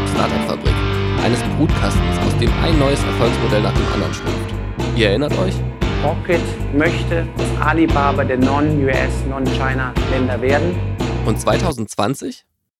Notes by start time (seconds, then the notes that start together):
Already playing: G1 G2 D3 G3
0.12 D2, snare, crash, shaker
0.17 D3 A3 D4
0.39 muted picked electric bass stroke, muted overdriven electric guitar stroke, shaker
0.55 shaker
0.65 G1 G2 D3 G3, kick, crash, shaker
0.93 shaker
1.07 shaker
1.15 A#1 A#2, snare, crash, shaker
1.20 F3 A#3
1.41 G1 G2 D3, shaker
1.69 G1 G2 D3, kick, crash, shaker
1.73 G3
1.95 F2 F3 C4 F4, kick, shaker
2.08 shaker
2.17 G1, shaker
2.22 G2 D3, snare, crash
2.46 G1 G2 D3 G3, kick, shaker
2.72 A#1 A#2 F3 A#3, kick, crash, shaker
2.96 G1 G2 D3
3.00 G3, shaker
3.15 shaker
3.21 C2 C3 G3, snare, crash
3.25 C4, shaker
3.50 shaker
3.65 shaker
3.74 G1 G2 D3 G3, kick, snare, crash, shaker
4.04 shaker
4.25 G1, snare, crash, shaker
4.51 G1, shaker
4.77 B1, snare, crash, shaker
5.04 shaker
5.29 B1, snare, crash, shaker
5.56 shaker
5.81 G1 G2 D3 G3, kick, snare, crash, shaker
6.07 shaker
6.32 G1, snare, crash, shaker
6.59 G1, shaker
6.85 B1, snare, crash, shaker
7.10 shaker
7.36 B1, snare, crash, shaker
7.63 shaker
7.89 G1 G2 D3 G3, kick, snare, crash, shaker
8.15 shaker
8.38 G1, crash, shaker
8.43 snare
8.65 G1
8.70 shaker
8.90 B1, snare, crash
8.95 shaker
9.19 shaker
9.42 B1, crash, shaker
9.46 snare
9.71 shaker
9.96 G1 G2 D3 G3, kick, snare, crash, shaker
10.46 G1, snare, crash, shaker
10.72 G1, shaker
10.99 B1, snare, crash, shaker
11.25 shaker
11.49 B1, snare, crash, shaker